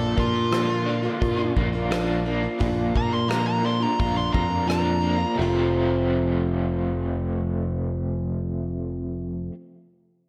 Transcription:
Already playing: A#1 A#2 F3 A#3 D4 F4 A4
0.17 A#2 F3 A#3 D4 F4, kick
0.34 A#3 D4 F4
0.51 A#2 D3 F3 A#3 D4 F4, cross-stick, open hi-hat
0.88 F3 A#3 D4 F4
1.03 A#3 D4 F4
1.21 A#2 F4, kick, open hi-hat
1.37 A#3 D4 F4
1.56 A#1 A#3, kick
1.73 A#3 D4 F4
1.91 A#2 F3 A#3 D4 F4, cross-stick, open hi-hat
2.25 F3 A#3 D4 F4
2.43 A#3 D4 F4
2.59 A#1 A#2 F3 A#3 D4 F4, kick, open hi-hat
2.94 A#2 F3 A#3 D4 A#5, kick
3.12 A#3 D4 F4 C6
3.27 A#2 D3 F3 A#3 D4 F4 A#5, cross-stick, open hi-hat
3.47 A#5
3.63 F3 A#3 D4 F4 C6
3.81 A#3 D4 F4 A#5
4.00 A#1 F4 A#5, kick, open hi-hat
4.15 A#3 D4 F4 C6
4.33 F2 A#3 A#5, kick
4.49 A#3 D4 F4
4.67 A#2 F3 A#3 D4 F4 A#5, cross-stick, open hi-hat
5.00 F3 A#3 D4 F4
5.18 A#3 D4 F4
5.34 F2 C3 F3
5.39 F1 A3 C4 F4

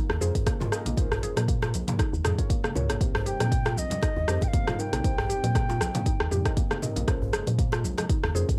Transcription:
Already playing: C#3 G#3 A#3 C#4 F4 A#4 C5
0.10 D#2, cross-stick, djembe tone
0.21 F2 C#4 F4 G#4 A#4 C5, low conga, shaker
0.35 kick, closed hi-hat, djembe bass, shaker
0.46 A#3, kick, cross-stick, closed hi-hat, muted conga, low conga, shaker
0.60 F4, mid tom, djembe slap, high conga, djembe tone, shaker
0.72 C#4 F4 G#4 A#4 D#5, cross-stick, shaker
0.86 A#1 A#3, closed hi-hat, muted conga, low conga, shaker
0.97 A#1 C#4 D#4 F4 G#4 A#4 C5, kick, closed hi-hat, djembe tone, shaker
1.12 cross-stick, djembe bass, shaker
1.23 F1 G#4, closed hi-hat, muted conga, shaker
1.36 A#2, cross-stick, closed hi-hat, high conga, shaker
1.48 A#3, kick, closed hi-hat, shaker
1.62 F4, cross-stick, muted conga, djembe slap, djembe tone, shaker
1.74 A#1, closed hi-hat, high conga, shaker
1.87 A#3, closed hi-hat, mid tom, djembe slap, high conga, low conga, shaker
1.99 D#4, kick, cross-stick, closed hi-hat, shaker
2.13 D#2, shaker
2.24 F2 G#4, cross-stick, closed hi-hat, mid tom, high conga, low conga, shaker
2.38 C#4 F4 G#4 A#4 C#5, kick, closed hi-hat, djembe tone, shaker
2.50 A#3, kick, closed hi-hat, muted conga, shaker
2.64 A#3, cross-stick, low conga, shaker
2.75 C#2 C#4 F4 G#4 A#4 C#5, mid tom, djembe slap, djembe tone, shaker
2.89 G#1 A#3, cross-stick, closed hi-hat, muted conga, low conga, shaker
3.01 A#1 C3 G3 A#3 C4 D#4 G4 A#4 C5, kick, closed hi-hat, djembe tone, shaker
3.15 cross-stick, djembe bass
3.26 F1 G4 G5, closed hi-hat, muted conga, shaker
3.40 A#2, cross-stick, closed hi-hat, high conga, shaker
3.52 A#3, kick, closed hi-hat, shaker
3.65 F4, cross-stick, muted conga, djembe slap, djembe tone, shaker
3.77 A#1 D#5, high conga, shaker
3.90 G3, closed hi-hat, djembe slap, high conga, low conga, shaker
4.02 D#4, kick, cross-stick, closed hi-hat, muted conga, shaker
4.16 D#2, djembe tone
4.28 F2 C4 D#4 G4 A#4 C5, cross-stick, low conga, shaker
4.41 G5, kick, closed hi-hat, djembe bass, shaker
4.48 F5
4.53 A#3, kick, closed hi-hat, muted conga, low conga, shaker
4.67 F4, cross-stick, mid tom, djembe slap, djembe tone, high conga, shaker
4.79 C4 D#4 G4 A#4 F5 G5, shaker
4.93 A#1 A#3, cross-stick, closed hi-hat, muted conga, low conga, shaker
5.04 A#1 C4 D#4 G4 A#4 C5, kick, closed hi-hat, djembe tone, shaker
5.18 cross-stick, djembe bass
5.29 F1 G4, closed hi-hat, muted conga, shaker
5.44 A#2, closed hi-hat, high conga, shaker
5.55 A#3, kick, cross-stick, closed hi-hat, shaker
5.69 F4, djembe slap, muted conga, djembe tone, shaker
5.80 A#1, cross-stick, high conga, shaker
5.94 A#3, closed hi-hat, mid tom, djembe slap, high conga, low conga, shaker
6.06 D#4, kick, closed hi-hat, muted conga, shaker
6.20 D#2, cross-stick
6.31 F2 G4, mid tom, high conga, low conga, shaker
6.45 C4 D#4 G4 A#4 D#5, kick, cross-stick, closed hi-hat, shaker
6.57 A#3, kick, closed hi-hat, muted conga, shaker
6.71 A#3, cross-stick, low conga, shaker
6.82 C4 D#4 G4 A#4 D#5, mid tom, djembe slap, djembe tone, shaker
6.96 A#1 A#3, closed hi-hat, muted conga, low conga, shaker
7.08 A#1 C#3 G#3 A#3 C#4 F4 G#4 A#4 C5, kick, cross-stick, closed hi-hat, djembe tone, shaker
7.22 djembe bass
7.33 F1 G#4, cross-stick, closed hi-hat, muted conga, shaker
7.47 A#2, closed hi-hat, high conga, shaker
7.58 A#3, kick, closed hi-hat, shaker
7.72 F4, cross-stick, djembe slap, muted conga, djembe tone, shaker
7.84 A#1, high conga, shaker
7.98 G#3, cross-stick, closed hi-hat, djembe slap, high conga, low conga, shaker
8.09 D#4, kick, closed hi-hat, muted conga, shaker
8.23 D#2, cross-stick, djembe tone
8.35 F2 C#4 F4 G#4 A#4 C5, low conga, shaker
8.48 kick, closed hi-hat, djembe bass, shaker

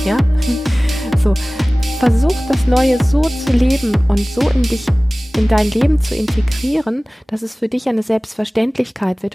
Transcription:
Already playing: D#4
0.05 C5
0.10 G5
0.19 kick
0.42 open hi-hat
0.66 kick, snare
0.89 open hi-hat
1.12 C4, kick
1.36 open hi-hat
1.45 G#4
1.59 kick, snare
1.83 open hi-hat
2.06 kick
2.30 open hi-hat
2.53 kick, snare
2.77 open hi-hat
3.00 kick
3.23 open hi-hat
3.47 kick, snare
3.70 open hi-hat
3.94 kick
4.17 open hi-hat
4.41 kick, snare
4.64 open hi-hat
4.88 kick
5.11 open hi-hat
5.34 kick, snare
5.58 open hi-hat
5.81 kick
6.05 open hi-hat
6.28 kick, snare
6.52 open hi-hat

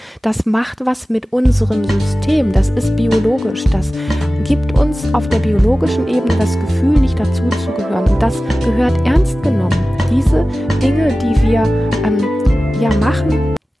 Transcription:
1.45 G1 G2, kick, closed hi-hat
1.72 D4, closed hi-hat
1.88 G1, cross-stick
2.00 G1 A4, closed hi-hat
2.28 F1 D4, closed hi-hat
2.56 G1 B3, kick, closed hi-hat
2.83 A1 D4, closed hi-hat
3.10 A4, cross-stick, closed hi-hat
3.38 B3, closed hi-hat
3.66 D2 D3, kick, closed hi-hat
3.93 D4, closed hi-hat
4.08 D2, cross-stick
4.21 E2 A4, closed hi-hat
4.49 D2 D4, closed hi-hat
4.76 D3 C4, kick, closed hi-hat
5.03 D2 D4, closed hi-hat
5.30 E2 A4, cross-stick, closed hi-hat
5.58 F2 F3, kick, closed hi-hat
5.84 F3 C4 E4 G4, closed hi-hat
5.88 A4
6.13 E4, closed hi-hat
6.29 F2, cross-stick
6.41 F2 A4, closed hi-hat
6.68 F2 E4, closed hi-hat
6.95 E2 C4, kick, closed hi-hat
7.23 F2 E4, closed hi-hat
7.51 A4, cross-stick, closed hi-hat
7.67 D5
7.78 C4 E5, closed hi-hat
7.96 C5
8.05 C2 C3 D4 E4 G4, kick, closed hi-hat
8.11 B4
8.33 E4, closed hi-hat
8.49 C2, cross-stick
8.61 C2 B4, closed hi-hat
8.88 E2 E4, closed hi-hat
9.15 C3 C4, kick, closed hi-hat
9.44 G2 E4, closed hi-hat
9.70 G1 B4, cross-stick, closed hi-hat
9.98 F#1 C4, cross-stick, closed hi-hat
10.25 G1 G2 B3 D4 F4, kick, closed hi-hat
10.30 A4
10.53 D4, closed hi-hat
10.68 G1, cross-stick
10.80 G1 F4 A4, closed hi-hat
11.07 F1 D4 G4, closed hi-hat
11.36 G1 B3 A4, kick, closed hi-hat
11.63 A1 D4, closed hi-hat
11.91 G4 A4, cross-stick, closed hi-hat
12.19 B3 B4, closed hi-hat
12.44 D2 D3 C4 F4 E5, kick, closed hi-hat
12.50 A4 C5
12.74 C4, closed hi-hat
12.89 D2, cross-stick
13.01 E2 F4, closed hi-hat
13.29 D2 C4 A4, closed hi-hat

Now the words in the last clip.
Das macht was mit unserem System. Das ist biologisch. Das gibt uns auf der biologischen Ebene das Gefühl, nicht dazu zu gehören. Und das gehört ernst genommen. Diese Dinge, die wir ähm, ja machen,